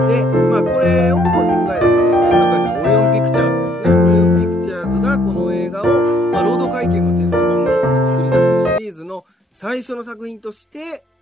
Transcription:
Already playing: C3 A4 C5
0.33 F3 A3 D#4 A4 C5
0.66 C5 D#5
0.83 F2
0.98 F5
1.17 G5
1.25 A5
1.33 F3 A3 D#4 F5
1.49 G5
1.66 F5
1.75 D#5
1.81 A#2 D4 D5
1.98 D#5
2.13 G5
2.22 F5
2.31 F3 A#3 D4 D5 G5
2.66 F5
2.75 D5
2.84 C3 E4 C5 E5
3.34 E3 A#3 C4 A#4 D5
3.85 F2 A3 A4 C5
4.35 F3 A3 C4
4.83 C2
5.35 F3 A3 C4
5.83 A#2 D4 A#4 D5
6.33 F3 A#3 D4 D5 G5
6.64 D5 F5
6.83 F2
7.32 F3 A#3 D4 A#4 D5
7.66 A4 C5
7.83 C3
8.32 F3 A3 C4 A4 C5
8.65 C5 D#5

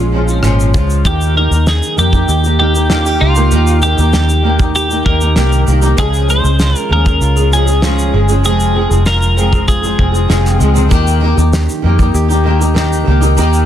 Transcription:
Already playing: A#1 F3 G#3 C#4 F4
0.00 G#3
0.12 F3 G#3 C#4 F4
0.28 shaker
0.43 G#1 A#2 F3 G#3 C#4 F4, cross-stick, shaker
0.60 shaker
0.74 C#2 F3 G#3 C#4 F4, kick, shaker
0.90 shaker
1.05 D#2 D#3 A#3 D#4 G4, kick, shaker
1.21 shaker
1.35 D#3 A#3 D#4 G4 A#4
1.51 D#2 A#3 D#4, shaker
1.67 G#4, snare, shaker
1.83 shaker
1.96 F2 D#3 A#3 D#4 G4, shaker
2.12 A#3 D#4 G4, kick, shaker
2.28 D#2 G4, shaker
2.43 A#3 D#4 G4, shaker
2.59 D#3 A#3 D#4 G4
2.73 A#3 D#4 G4, shaker
2.89 D#3 A#3 D#4 F4 G4, snare, shaker
3.06 G4, shaker
3.20 C#2 D#3 A#3 D#4 F4 G4
3.35 D#3 A#3 D#4 G4, shaker
3.51 D#2 D#3 A#3 D#4 G4, shaker
3.67 shaker
3.82 D#3 A#3 D#4 G4, shaker
3.97 D#2 A#3 D#4 G4, shaker
4.13 G4, snare, shaker
4.29 shaker
4.43 D#3 A#3 D#4 G4
4.58 A#3 D#4 G4, kick, shaker
4.75 G4, shaker
4.88 A#3 D#4 G4, shaker
5.05 D#2 D#3 A#3 D#4 G4 A#4, kick
5.21 A#3 D#4 G4, shaker
5.35 C2 D#3 A#3 D#4 G4, snare, shaker
5.52 shaker
5.66 C2 D#3 A#3 D#4 G4, shaker
5.81 D#3 A#3 D#4 G4, shaker
5.97 C#2 C#3 F3 G#3 C#4 G#4, kick, shaker
6.14 shaker
6.28 F3 G#3 C#4 G#4 C5, shaker
6.42 C#2 G#3 C#4 G#4, shaker
6.60 F4, snare, shaker
6.76 A#4, shaker
6.89 D#2 F3 G#3 C#4 G#4 A#4
7.05 G#3 C#4 G#4, kick, shaker
7.21 C#2 F4, shaker
7.36 G#3 C#4 G#4, shaker
7.51 F3 G#3 C#4 G#4, shaker
7.66 G#3 C#4 G#4, shaker
7.82 C#3 F3 G#3 C#4 F4 G#4, snare, shaker
7.99 shaker
8.12 G1 F3 G#3 C#4 G#4
8.29 C#3 F3 G#3 C#4 G#4, shaker
8.43 F1 F2 C3 F3 G#3 C4 G#4, shaker
8.60 shaker
8.75 F3 G#3 C4 G#4
8.89 F1 F3 G#3 C4 G#4, shaker
9.06 F4 A#4, snare, shaker
9.22 shaker
9.36 F3 G#3 C4 G#4, shaker
9.51 F3 G#3 C4 G#4, kick, shaker
9.68 F4 G#4, kick, shaker
9.82 F3 G#3 C4 G#4, shaker
9.97 F1 F3 G#3 C4 G#4, kick
10.12 F3 G#3 C4 G#4, shaker
10.28 F1 F2 C3 F3 G#3 C4 F4 G#4, snare, shaker
10.46 snare, shaker
10.59 C#2 F3 G#3 C4 G#4, shaker
10.74 F2 C3 F3 G#3 C4 G#4, shaker
10.89 D#2 D#3 A#3 D#4 G4, kick, shaker
11.07 shaker
11.20 D#3 A#3 D#4 G4
11.36 D#2 A#3 D#4 G4, shaker
11.53 G4, snare, shaker
11.69 shaker
11.82 F2 D#3 A#3 D#4 G4
11.98 A#3 D#4 G4, kick, shaker
12.14 D#2 G4, shaker
12.28 A#3 D#4 G4, shaker
12.44 D#3 A#3 D#4 G4
12.59 A#3 D#4 G4, shaker
12.74 D#3 A#3 D#4 G4, snare, shaker
12.93 shaker
13.05 C#2 D#3 A#3 D#4 G4
13.21 D#3 A#3 D#4 G4, shaker
13.37 D#2 D#3 A#3 D#4 G4, shaker
13.53 shaker

